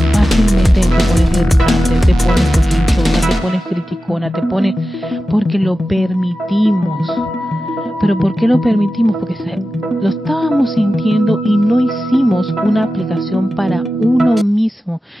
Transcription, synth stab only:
0.91 E4 B4 E5
1.60 E4 B4 E5
2.28 E4 B4 E5
3.23 E4 B4 E5
3.65 E4 B4 E5
4.34 E4 B4 E5
5.02 E4 B4 E5
6.40 E4 B4 E5
7.08 E4 B4 E5
7.77 E4 B4 E5
9.14 E4 B4 E5
9.83 E4 B4 E5
10.51 E4 B4 E5
11.88 E4 B4 E5
12.57 E4 B4 E5
14.20 E4 B4 E5

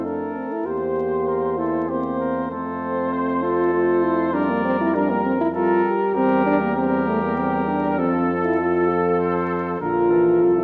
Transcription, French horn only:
0.05 D4
0.36 C4
0.52 E4
0.66 G4
1.58 E4
1.89 C4
2.51 C4
3.43 F4
3.74 F4
4.03 E4
4.34 D4
4.50 A#3
4.65 C4
4.81 E4
4.96 D4
5.12 A#3
5.26 C4
5.41 E4
5.56 F4
5.86 G4
6.16 C4
6.46 D4
6.61 A#3
6.76 C4
7.07 A3
7.23 A#3
7.38 C4
7.67 D4
7.99 C4
8.44 E4
8.60 F4
8.90 A4
9.81 F4
10.58 E4

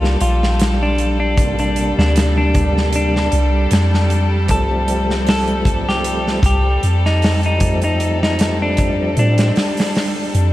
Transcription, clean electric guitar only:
Already playing: F4
0.21 F4
0.82 D4
1.20 D4
1.60 D4
1.99 D4
2.38 D4
2.96 D4
4.51 A4
5.29 A4
5.89 G4
6.46 G4
7.06 D#4
7.46 D#4
7.84 D#4
8.23 D#4
8.62 D4
9.19 D4

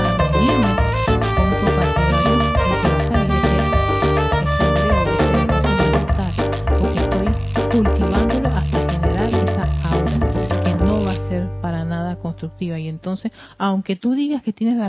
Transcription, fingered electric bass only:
Already playing: A1
0.19 D2
0.48 A1
0.78 A1
1.08 A1
1.37 G1
1.66 D2
1.96 D2
2.25 D2
2.55 G1
2.84 D2
3.15 D2
3.44 D2
3.73 G1
4.02 D2
4.32 D2
4.61 D2
4.90 G1
5.19 D2
5.49 D2
5.79 D2
6.09 G1
6.68 D2
6.97 A#1
7.27 G1
7.86 D2
8.15 A#1
8.44 D2
9.03 A1
9.32 F#2
9.62 D2
10.21 A1
10.50 F#2
10.80 G1

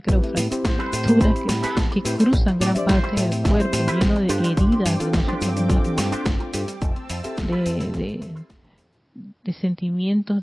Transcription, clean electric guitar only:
0.64 muted clean electric guitar stroke
0.79 C4 G4 A4 B4
1.07 muted clean electric guitar stroke
1.48 muted clean electric guitar stroke
1.63 C4 G4 A4 B4
1.91 muted clean electric guitar stroke
2.04 muted clean electric guitar stroke
2.88 muted clean electric guitar stroke
3.03 E4 F4 G4 C5
3.31 muted clean electric guitar stroke
3.73 muted clean electric guitar stroke
3.87 E4 F4 G4 B4
4.15 muted clean electric guitar stroke
4.29 D4 F4 G4 C5
5.13 muted clean electric guitar stroke
5.28 D4 F4 G4 C5
5.55 muted clean electric guitar stroke
5.97 muted clean electric guitar stroke
6.12 D4 F4 G4 C5
6.40 muted clean electric guitar stroke
6.54 muted clean electric guitar stroke
7.37 muted clean electric guitar stroke
7.52 E4 F4 A4 B4
7.80 muted clean electric guitar stroke
8.21 muted clean electric guitar stroke
8.35 E4 F4 A4 C5
8.64 muted clean electric guitar stroke
8.77 muted clean electric guitar stroke

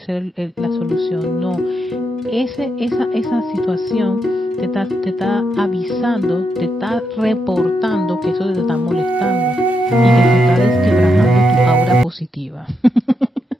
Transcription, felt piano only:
0.57 A#3
0.91 F#4
1.24 B3
1.58 F#4
1.92 B3
2.25 B4
2.58 B3
2.92 F#4
3.24 D#4
3.58 F#4
3.90 A#3
4.24 F#4
4.58 B3
4.91 F#4
5.23 A#3
5.57 F#4
5.90 B3
6.23 F#4
6.56 B3
6.90 B4
7.24 B3
7.57 F#4
7.91 D#4
8.24 F#4
8.57 A#3
8.91 F#4
9.24 B3
9.58 F#4
9.92 A#3
10.24 F#4
10.57 B3
10.91 F#4
11.24 B3
11.57 B4
11.90 B3

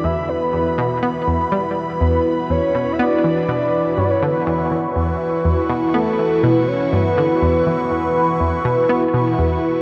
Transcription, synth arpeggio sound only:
0.04 E2
0.53 E2
0.78 B2
1.03 B3
1.27 E2
1.52 G3
2.01 E2
2.50 E2
2.75 B2
2.99 B3
3.24 E3
3.49 B2
3.98 G2
4.22 D3
4.47 E2
4.71 E3
4.96 E2
5.45 E2
5.70 B2
5.94 B3
6.19 E3
6.44 B2
6.93 G2
7.17 D3
7.42 E2
7.67 E3
7.91 E2
8.40 E2
8.65 B2
8.90 B3
9.14 B2
9.39 E2

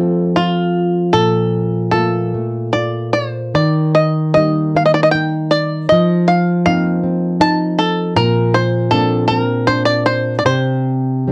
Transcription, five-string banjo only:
Already playing: A4
0.36 F4
1.13 A4
1.92 A4
2.73 D5
3.13 C5
3.55 D5
3.95 D#5
4.34 D#5
4.76 F5
4.85 D#5
4.94 D5
5.03 D#5
5.11 G5
5.51 D5
5.89 D#5
6.28 F5
6.66 F5
7.41 A5
7.78 A4
8.16 A#4
8.54 C5
8.91 A4
9.28 A4
9.39 A#4
9.67 C5
9.85 D5
10.06 C5
10.39 D5
10.46 C5

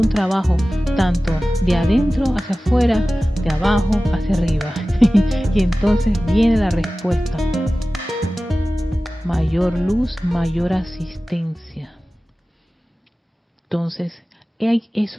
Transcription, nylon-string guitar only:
Already playing: D#4
0.44 F#4
0.58 A#3
0.72 D#4
0.87 C#4
1.42 A#4
1.70 A#3
1.83 D#4
2.66 F#4
2.81 A#3
2.94 D#4
3.09 C#4
3.64 A#4
3.92 A#3
4.05 D#4
4.89 F4
5.03 A#3
5.16 D#4
5.31 C4
5.87 A#4
6.15 A#3
6.28 D#4
7.11 F4
7.26 A#3
7.38 D#4
7.54 C4
8.09 A#4
8.37 A#3
8.50 D#4
9.33 F#4
9.48 A#3
9.61 D#4
9.76 C#4
10.31 A#4
10.59 A#3
10.72 D#4
11.55 F#4
11.70 A#3
11.83 D#4
11.98 C#4
12.53 A#4
12.81 A#3

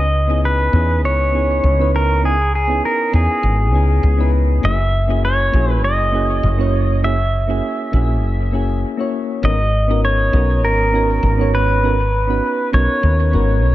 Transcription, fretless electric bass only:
Already playing: C#2
0.73 E2
1.03 C#2
1.63 C#2
3.13 E2
3.43 G#1
3.73 C#2
4.03 C#2
4.63 F#1
5.53 A#1
5.83 F#1
6.43 F#1
7.93 A#1
8.23 F#1
9.43 G#1
10.33 B1
10.63 G#1
11.23 G#1
12.73 B1
13.03 D#2
13.33 G#1
13.63 B1

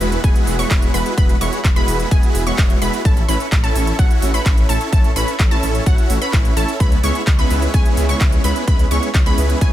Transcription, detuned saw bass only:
0.00 E1
0.24 E1
0.47 E1
0.71 E1
0.94 E1
1.18 E1
1.41 E1
1.64 E1
1.88 E1
2.11 E1
2.35 E1
2.58 E1
2.82 E1
3.05 A1
3.29 A1
3.52 A1
3.75 A1
3.99 A1
4.22 A1
4.46 A1
4.69 A1
4.93 A1
5.16 A1
5.40 A1
5.63 A1
5.86 A1
6.10 A1
6.33 A1
6.57 A1
6.80 C#2
7.04 C#2
7.27 C#2
7.50 C#2
7.74 C#2
7.97 C#2
8.21 C#2
8.44 C#2
8.68 C#2
8.91 C#2
9.14 C#2
9.38 C#2
9.61 C#2

